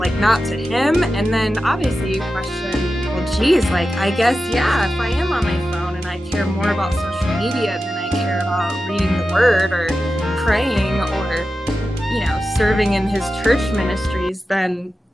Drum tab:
RD |xxxxxxxxxxxx|xxxxxxxxxxxx|xxxxxxxxxxxx|xxxxxxxxxxxx|
SD |---o-----o--|---o-----o-o|---o-o---o--|---o-o---o--|
BD |o-----o----o|o----oo----o|o-----o----o|o----oo----o|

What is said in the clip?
like not to him. And then obviously you question, well, geez, like, I guess, yeah, if I am on my phone and I care more about social media than I care about reading the word or praying or, you know, serving in his church ministries, then